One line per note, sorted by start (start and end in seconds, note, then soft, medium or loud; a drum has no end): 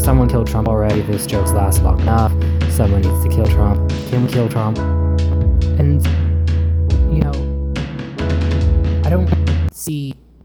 0.00 0.86 C#2 loud
0.00 1.30 C#3 medium
0.00 0.03 G#3 medium
0.00 1.27 G#3 medium
0.00 0.05 E4 medium
0.00 0.06 B4 loud
0.00 kick loud
0.00 closed hi-hat medium
0.05 1.28 E4 medium
0.05 1.29 B4 medium
0.46 closed hi-hat medium
0.90 snare loud
0.90 closed hi-hat medium
1.13 snare medium
1.30 3.86 E2 loud
1.30 2.98 C#3 medium
1.30 2.99 G#3 medium
1.30 3.00 E4 medium
1.30 snare soft
1.30 closed hi-hat medium
1.36 3.01 B4 loud
1.75 kick loud
1.75 closed hi-hat medium
1.99 snare soft
2.18 closed hi-hat medium
2.42 snare soft
2.61 snare loud
2.61 closed hi-hat medium
2.84 snare soft
3.03 3.42 C#3 medium
3.03 3.42 G#3 medium
3.03 3.43 E4 medium
3.03 3.43 B4 medium
3.03 closed hi-hat medium
3.45 4.70 C#3 medium
3.45 4.71 G#3 medium
3.45 4.72 E4 medium
3.45 kick loud
3.45 closed hi-hat medium
3.50 4.72 B4 medium
3.89 snare medium
3.89 open hi-hat medium
4.13 snare medium
4.32 snare loud
4.32 closed hi-hat medium
4.56 snare soft
4.73 6.87 E2 loud
4.73 6.84 C#3 medium
4.73 6.85 G#3 medium
4.73 6.86 E4 medium
4.73 closed hi-hat medium
4.79 6.87 B4 loud
5.19 closed hi-hat medium
5.41 kick medium
5.62 closed hi-hat medium
6.05 snare loud
6.05 closed hi-hat medium
6.47 snare soft
6.47 closed hi-hat medium
6.88 7.72 C#2 medium
6.88 8.13 C#3 medium
6.88 8.14 G#3 medium
6.88 8.15 E4 medium
6.88 kick loud
6.88 closed hi-hat medium
6.93 8.16 B4 medium
7.33 closed hi-hat medium
7.76 snare loud
7.76 closed hi-hat medium
7.99 snare medium
8.16 9.69 E2 medium
8.16 9.69 C#3 loud
8.16 9.69 G#3 medium
8.16 9.69 E4 medium
8.16 snare medium
8.16 closed hi-hat medium
8.22 9.69 B4 loud
8.30 snare medium
8.30 closed hi-hat medium
8.41 snare medium
8.41 closed hi-hat medium
8.51 snare medium
8.51 closed hi-hat medium
8.61 kick loud
8.61 closed hi-hat medium
8.84 snare soft
9.04 closed hi-hat medium
9.27 snare soft
9.47 snare loud
9.47 closed hi-hat medium